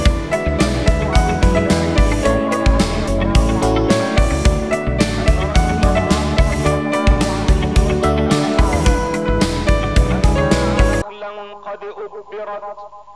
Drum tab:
HH |x-x-x-x-x-x-x-o-|x-x-x-x-x-x-x-o-|x-x-x-x-x-x-x-o-|x-x-x-x-x-x-x-o-|
TB |----x-------x---|----x-------x---|----x-------x---|----x-------x---|
SD |----o-------o---|----o-------o---|----o-------o---|----o-------o---|
BD |o-----o-o-o---o-|---o----o-----o-|o-----o-o-o---o-|---o--o-o-----o-|

HH |x-x-x-x-x-x-x-o-|
TB |----x-------x---|
SD |----o-------o---|
BD |o-----o-o-o---o-|